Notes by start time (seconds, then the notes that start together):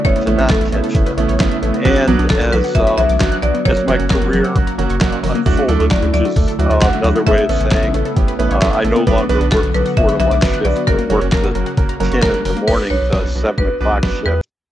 Already playing: A3
0.05 A1 C#3 A3 B3 C#4 E4 C#5, kick, closed hi-hat
0.16 B3, closed hi-hat
0.27 A1 A3 B3 C#4 E4, closed hi-hat
0.39 A1 C#4, closed hi-hat
0.50 A3 B3 C#4 E4 A4, kick, snare, clap, closed hi-hat
0.61 A1 E4, closed hi-hat
0.72 A1 A3 B3 C#4 E4, closed hi-hat
0.84 A4, closed hi-hat
0.95 A1 A3 B3 C#4 E4, kick, closed hi-hat
1.06 B4, closed hi-hat
1.17 A1 A3 B3 C#4 E4, closed hi-hat
1.29 A1 C#5, closed hi-hat
1.40 A1 A3 B3 C#4 E4, kick, snare, clap, closed hi-hat
1.51 E5, closed hi-hat
1.62 A1 A3 B3 C#4 E4, closed hi-hat
1.74 B3, closed hi-hat
1.85 B1 D3 F#3 B3 D4 F#4, kick, closed hi-hat
1.96 B3, closed hi-hat
2.08 B1 F#3 B3 D4 F#4, closed hi-hat
2.19 B1 D4, closed hi-hat
2.30 F#3 B3 D4 F#4 A4, kick, snare, clap, closed hi-hat
2.41 B1 F#4, closed hi-hat
2.52 B1 F#3 B3 D4 F#4 B4, closed hi-hat
2.64 F#5, closed hi-hat
2.75 B1 F#3 B3 D4 A4 E5, kick, closed hi-hat
2.87 B5, closed hi-hat
2.98 B1 F#3 B3 D4 F#4 E5, closed hi-hat
3.09 B1 D6, closed hi-hat
3.20 B1 F#3 B3 D4 F#4, kick, snare, clap, closed hi-hat
3.32 F#6, closed hi-hat
3.42 B1 F#3 B3 D4 F#4 D5, closed hi-hat
3.54 B3, closed hi-hat
3.65 F#1 C#3 F#3 A#3 C#4 F#4 C#5, kick, closed hi-hat
3.77 A#3, closed hi-hat
3.88 F#1 F#3 A#3 C#4 F#4, closed hi-hat
3.99 F#1 C#4, closed hi-hat
4.10 F#3 A#3 C#4 F#4 A#4, kick, snare, clap, closed hi-hat
4.22 F#1 F#4, closed hi-hat
4.33 F#1 F#3 A#3 C#4 F#4, closed hi-hat
4.44 F#5, closed hi-hat
4.56 F#1 F#3 A#3 C#4 F#4, kick, closed hi-hat
4.67 A#5, closed hi-hat
4.78 F#1 F#3 A#3 C#4 F#4, closed hi-hat
4.89 F#1 C#6, closed hi-hat
5.01 F#1 F#3 A#3 C#4 F#4, kick, snare, clap, closed hi-hat
5.12 F#6, closed hi-hat
5.23 F#1 F#3 A#3 C#4 F#4, open hi-hat
5.35 A#3, closed hi-hat
5.46 D2 D3 F#3 A3 D4 E4 F#4, kick, closed hi-hat
5.57 A3, closed hi-hat
5.68 D2 F#3 A3 D4 E4 A4, closed hi-hat
5.80 D2 D4, closed hi-hat
5.91 F#3 A3 D4 E4 F#4 D5, kick, snare, clap, closed hi-hat
6.02 D2 E4, closed hi-hat
6.14 D2 F#3 A3 D4 E4 A4 D5, closed hi-hat
6.25 F#4, closed hi-hat
6.36 D2 A3 D4 E4 A4, kick, closed hi-hat
6.48 A4, closed hi-hat
6.59 D2 F#3 A3 D4 E4 F#4, closed hi-hat
6.70 D2 D5, closed hi-hat
6.81 D2 A3 D4 E4 F#4 F#5, kick, snare, clap, closed hi-hat
6.93 E5, closed hi-hat
7.04 D2 F#3 A3 D4 E4 F#4, closed hi-hat
7.15 A3, closed hi-hat
7.27 A1 C#3 A3 B3 C#4 E4 A4 E5, kick, closed hi-hat
7.38 B3, closed hi-hat
7.49 A1 A3 B3 C#4 E4 A4, closed hi-hat
7.60 A1 C#4, closed hi-hat
7.71 A3 B3 C#4 E4 A4 E5, kick, snare, clap, closed hi-hat
7.83 A1 E4, closed hi-hat
7.94 A1 A3 B3 C#4 E4 A4, closed hi-hat
8.05 A4, closed hi-hat
8.16 A1 B3 C#4 E4 G4, kick, closed hi-hat
8.28 B4, closed hi-hat
8.39 A1 A3 B3 C#4 E4 B4, closed hi-hat
8.51 A1 C#5, closed hi-hat
8.62 A1 B3 C#4 E4 A4, kick, snare, clap, closed hi-hat
8.73 E5, closed hi-hat
8.84 A1 A3 B3 C#4 E4 A4, closed hi-hat
8.96 B3, closed hi-hat
9.07 B1 D3 F#3 B3 D4 F#4 B4, kick, closed hi-hat
9.18 B3, closed hi-hat
9.29 B1 F#3 B3 D4 F#4 B4, closed hi-hat
9.40 B1 D4, closed hi-hat
9.52 F#3 B3 D4 F#4 A4 B4, kick, snare, clap, closed hi-hat
9.63 B1 F#4, closed hi-hat
9.74 B1 F#3 B3 D4 F#4 A4 B4, closed hi-hat
9.86 F#5, closed hi-hat
9.97 B1 B3 D4 F#4 C#5 E5, kick, closed hi-hat
10.09 B5, closed hi-hat
10.20 B1 F#3 B3 D4 F#4 B4 E5, closed hi-hat
10.31 B1 D6, closed hi-hat
10.42 B1 B3 D4 F#4 B4, kick, snare, clap, closed hi-hat
10.54 F#6, closed hi-hat
10.65 B1 F#3 B3 D4 F#4 B4 D5, closed hi-hat
10.76 B3, closed hi-hat
10.87 F#1 C#3 F#3 A#3 C#4 F#4 A#4, kick, closed hi-hat
10.99 A#3, closed hi-hat
11.10 F#1 F#3 A#3 C#4 F#4 C#5, closed hi-hat
11.21 F#1 C#4, closed hi-hat
11.32 F#3 A#3 C#4 F#4 A#4, kick, snare, clap, closed hi-hat
11.44 F#1 F#4, closed hi-hat
11.55 F#1 F#3 A#3 C#4 F#4 A#4, closed hi-hat
11.66 F#5, closed hi-hat
11.77 F#1 A#3 C#4 F#4 A#4, kick, closed hi-hat
11.89 A#5, closed hi-hat
12.00 F#1 F#3 A#3 C#4 F#4 A#4, closed hi-hat
12.12 F#1 C#6, closed hi-hat
12.22 F#1 A#3 C#4 F#4 A#4, kick, snare, clap, closed hi-hat
12.34 F#6, closed hi-hat
12.45 F#1 F#3 A#3 C#4 F#4 A#4, open hi-hat
12.57 A#3, closed hi-hat
12.68 B1 B3 D4 F#4 B4, kick, crash
12.90 B1 B3 D4 F#4 B4 C#5
13.02 B1
13.13 B3 D4 F#4 B4, kick, snare
13.24 B1
13.35 B1 B3 D4 F#4 B4
13.58 B1 B3 D4 F#4 B4, kick
13.81 B1 B3 D4 F#4 B4
13.92 B1
14.03 B1 B3 D4 F#4 B4, kick, snare
14.26 E2 B3 E4 G4 B4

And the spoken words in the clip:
to not catch them. And as um, as my career uh, unfolded, which is uh, another way of saying uh, I no longer work the four to one shift, but work the ten in the morning to seven o'clock shift